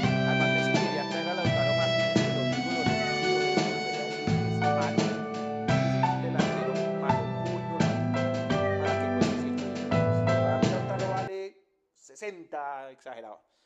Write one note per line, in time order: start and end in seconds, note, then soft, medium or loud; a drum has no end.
0.00 1.26 C2 medium
0.00 0.74 C3 medium
0.00 2.86 G3 medium
0.00 kick loud
0.00 snare soft
0.04 2.83 G4 medium
0.04 2.84 C5 medium
0.04 2.84 E5 medium
0.04 0.78 G5 loud
0.39 2.86 E4 medium
0.39 snare soft
0.57 snare soft
0.74 2.82 E3 medium
0.74 1.13 A5 medium
0.74 snare loud
0.74 hi-hat pedal medium
1.10 1.48 G5 medium
1.10 snare soft
1.45 2.05 B1 medium
1.45 2.82 G2 medium
1.45 2.16 E5 loud
1.45 kick loud
1.45 snare soft
1.80 snare soft
1.98 snare soft
2.16 2.76 C2 medium
2.16 2.50 B2 medium
2.16 2.54 E5 loud
2.16 snare loud
2.16 hi-hat pedal medium
2.51 2.86 C3 medium
2.51 4.99 F#5 loud
2.51 snare soft
2.69 snare soft
2.86 4.09 D2 medium
2.86 5.69 D3 medium
2.86 5.66 F#4 medium
2.86 5.66 A4 medium
2.86 3.14 E5 medium
2.86 kick loud
2.86 snare soft
3.14 5.67 D5 medium
3.22 5.65 F#4 medium
3.22 snare soft
3.39 snare soft
3.57 4.96 A3 medium
3.57 snare loud
3.57 hi-hat pedal medium
3.92 snare soft
4.10 snare soft
4.27 5.50 A1 medium
4.27 5.68 A2 medium
4.27 kick loud
4.27 snare soft
4.62 5.65 D5 medium
4.62 5.71 F#5 medium
4.62 snare soft
4.80 snare soft
4.97 5.64 A3 medium
4.97 snare loud
4.97 hi-hat pedal medium
5.33 5.65 D4 soft
5.33 snare soft
5.68 6.91 C2 medium
5.68 6.39 C3 medium
5.68 6.02 E5 medium
5.68 6.01 G5 medium
5.68 kick loud
5.68 snare soft
5.68 crash loud
6.03 8.87 G3 medium
6.03 6.12 F#5 medium
6.03 6.11 A5 loud
6.03 snare soft
6.39 8.46 E3 medium
6.39 6.59 F#4 medium
6.39 8.49 C5 medium
6.39 6.67 D5 medium
6.39 7.06 E5 medium
6.39 7.12 G5 loud
6.39 kick medium
6.39 snare loud
6.39 hi-hat pedal medium
6.59 8.49 G4 medium
6.67 8.50 E5 medium
6.74 snare soft
7.09 7.70 B1 medium
7.09 8.46 G2 medium
7.09 7.76 E5 medium
7.09 7.82 A5 loud
7.09 kick loud
7.09 snare soft
7.45 8.51 E4 medium
7.45 snare soft
7.80 8.40 A1 medium
7.80 8.15 B2 medium
7.80 8.12 E5 medium
7.80 8.16 G5 medium
7.80 kick medium
7.80 snare loud
7.80 hi-hat pedal medium
8.14 8.51 A2 medium
8.14 8.48 C5 medium
8.14 8.51 E5 medium
8.14 snare soft
8.33 snare soft
8.50 9.73 G1 medium
8.50 9.91 G2 medium
8.50 11.28 G4 medium
8.50 8.84 D5 medium
8.50 8.77 E5 medium
8.50 8.83 G5 loud
8.50 kick loud
8.50 snare soft
8.77 11.28 D5 medium
8.85 11.28 B3 medium
8.85 9.88 E5 medium
8.85 9.94 G5 medium
8.85 snare soft
9.21 10.62 D3 medium
9.21 kick medium
9.21 snare loud
9.21 hi-hat pedal medium
9.57 10.63 D4 medium
9.57 snare soft
9.74 snare soft
9.91 10.52 A1 medium
9.91 11.28 G2 medium
9.91 10.25 B4 medium
9.91 10.24 E5 medium
9.91 kick loud
9.91 snare soft
10.27 10.98 G4 medium
10.27 11.28 C5 medium
10.27 11.28 E5 medium
10.27 snare soft
10.63 11.23 B1 medium
10.63 11.28 D3 medium
10.63 11.28 D4 medium
10.63 kick medium
10.63 snare loud
10.63 hi-hat pedal medium
10.98 11.28 G4 medium
10.98 snare soft
11.16 snare soft